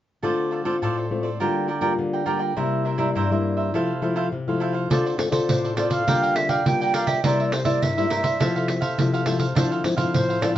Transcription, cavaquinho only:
0.23 F4 A4 C5 D5
0.51 F4 A4 C5 D5
0.65 F4 A4 C5 D5
0.82 F4 A4 C5 D5
0.97 A4 C5 D5
1.23 A4 C5 D5
1.40 F4 A#4 D5 G5
1.68 F4 A#4 D5 G5
1.81 F4 A#4 D5 G5
2.13 A#4 D5 G5
2.26 F4 A#4 D5 G5
2.39 A#4 D5 G5
2.56 E4 A#4 C5 E5
2.85 E4 A#4 C5 E5
2.98 E4 A#4 C5 E5
3.15 E4 A#4 C5 E5
3.31 A#4 C5 E5
3.57 A#4 C5 E5
3.74 E4 A4 C5 F5
4.02 E4 A4 C5 F5
4.16 E4 A4 C5 F5
4.48 A4 C5 F5
4.60 E4 A4 C5 F5
4.73 A4 C5 F5
4.90 F4 A4 C5 D5
5.05 A4 C5 D5
5.18 muted cavaquinho stroke
5.32 A4 C5 D5
5.64 A4 C5 D5
5.77 F4 A4 C5 D5
5.90 A4 C5 D5
6.07 F4 A#4 D5 G5
6.22 A#4 D5 G5
6.36 muted cavaquinho stroke
6.49 A#4 D5 G5
6.81 A#4 D5 G5
6.94 F4 A#4 D5 G5
7.08 A#4 D5 G5
7.24 E4 A#4 C5 E5
7.40 A#4 C5 E5
7.52 muted cavaquinho stroke
7.65 A#4 C5 E5
7.97 A#4 C5 E5
8.10 E4 A#4 C5 E5
8.23 A#4 C5 E5
8.40 E4 A4 C5 F5
8.55 A4 C5 F5
8.68 muted cavaquinho stroke
8.81 A4 C5 F5
9.13 A4 C5 F5
9.26 E4 A4 C5 F5
9.39 A4 C5 F5
9.55 D4 A4 C5 F5
9.71 A4 C5 F5
9.84 muted cavaquinho stroke
9.97 A4 C5 F5
10.29 A4 C5 F5
10.41 D4 A4 C5 F5

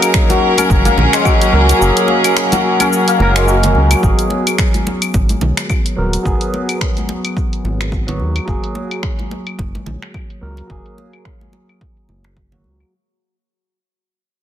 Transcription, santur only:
Already playing: A#3 C#4 D#4
0.02 A#4
0.30 F#3
0.58 C#4
0.85 A#3
1.13 G#3
1.25 F#3
1.53 C#4
1.81 C#4
2.08 A#3
2.25 A#4
2.52 F#3
2.81 C#4
3.08 A#3
3.36 G#3
3.47 F#3
3.75 C#4

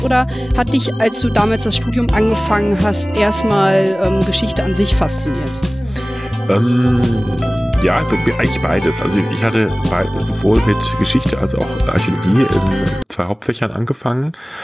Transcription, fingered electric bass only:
Already playing: C2
0.32 A1
0.67 A2
1.22 G1
1.73 A1
2.09 D2
2.79 F2
3.15 D2
3.50 D3
4.04 C2
4.56 B1
4.92 A1
5.62 C2
5.97 A1
6.31 A2
6.86 G1
7.38 A1
7.74 A1
8.43 C2
8.79 A1
9.14 A2
9.68 G1
10.20 A1
10.56 A1
11.25 C2
11.61 A1
11.96 A2
12.50 G1

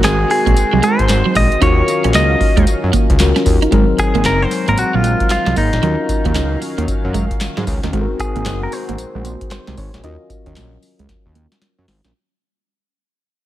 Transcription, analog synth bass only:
0.04 G#1
0.47 A#1
0.73 C2
0.99 G#1
1.09 G#1
1.36 A#1
1.62 D#2
2.05 A#1
2.15 C#2
2.57 D#2
2.84 F#2
3.10 C#2
3.20 C#2
3.46 D#2
3.72 G#1
4.15 G#1
4.25 F#1
4.68 G#1
4.78 A#1
4.94 A#1
5.47 C2
5.57 G#1
5.73 A#1
5.83 D#2
6.25 D#2
6.35 C#2
6.78 D#2
6.88 F#2
7.05 F#2
7.57 G#2
7.67 C#2
7.84 D#2
7.93 G#1
8.36 G#1
8.46 F#1
8.89 G#1
8.98 A#1
9.15 A#1
9.68 C2
9.78 G#1
9.94 A#1
10.04 D#2
10.46 D#2
10.57 A#1
10.99 C#2
11.09 D#2
11.26 D#2
11.78 F#2
11.88 G#1
12.05 A#1

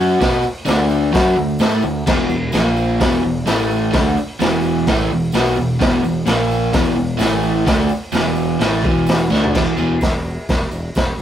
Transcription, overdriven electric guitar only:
Already playing: F#3 C#4 F#4
0.20 B3 F#4 B4
0.44 muted overdriven electric guitar stroke
0.65 D3 A3 D4
1.12 F#3 C#4 F#4
1.36 D3 A3
1.60 A3 E4 A4
1.82 D3 A3
2.07 E2 B2 E3
2.30 E2 B2
2.52 A#2 F3 A#3
3.00 E2 B2 E3
3.23 E2 B2
3.46 A2 E3 A3
3.92 D3 A3 D4
4.16 muted overdriven electric guitar stroke
4.40 E2 B2 E3
4.88 A2 E3 A3
5.10 E2 B2
5.34 B2 F#3 B3
5.57 E2 B2
5.79 E2 B2 E3
6.03 E2 B2
6.26 A#2 F3 A#3
6.73 E2 B2 E3
6.96 E2 B2
7.17 A2 E3 A3
7.66 D3 A3 D4
7.89 muted overdriven electric guitar stroke
8.12 E2 B2 E3
8.60 A2 E3 A3
8.82 E2 B2 E3
9.30 D3 A3 D4
9.53 E2 B2 E3
9.77 E2 B2 E3

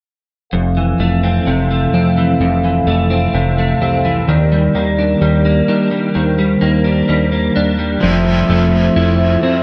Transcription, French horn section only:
0.52 C4 A4 E5 F5
4.28 A#3 G4 A#4 D5
6.16 C5
8.02 F3 A3 C5 E5

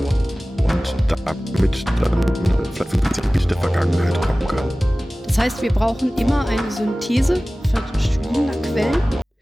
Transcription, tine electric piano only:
0.11 C4 E4 G4 A#4
1.58 C4 E4 G4 A#4
2.06 C4 E4 G4 A#4
2.17 C4 E4 G4 A#4
2.46 D#4 G4 G#4 A#4
3.93 D#4 G4 G#4 A#4
4.12 D#4 G4 G#4 A#4
4.52 D#4 G4 G#4 A#4
4.81 D#4 F4 G#4 C5
6.28 D#4 F4 G#4 A#4
6.47 D#4 F4 G#4 C5
6.87 D#4 F4 G#4 A#4
7.17 C#4 F4 G#4 A#4
8.64 C#4 F4 G#4 A#4
8.82 C#4 F4 G#4 A#4

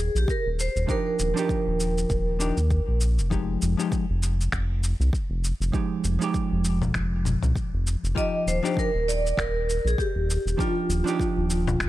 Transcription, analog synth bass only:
0.15 A#1
0.46 D#1
0.76 D#1
1.20 D#1
1.67 D#1
2.10 D#1
2.57 D#2
2.88 A#1
3.19 F1
3.62 F1
4.10 F1
4.53 F1
5.00 C2
5.30 F1
5.60 F1
6.04 F1
6.52 F1
6.95 F1
7.43 C2
7.74 F1
8.03 F1
8.47 D#1
8.95 D#1
9.38 D#1
9.85 A#1
10.15 D#1
10.46 D#1
10.89 D#1
11.37 D#1
11.80 D#1

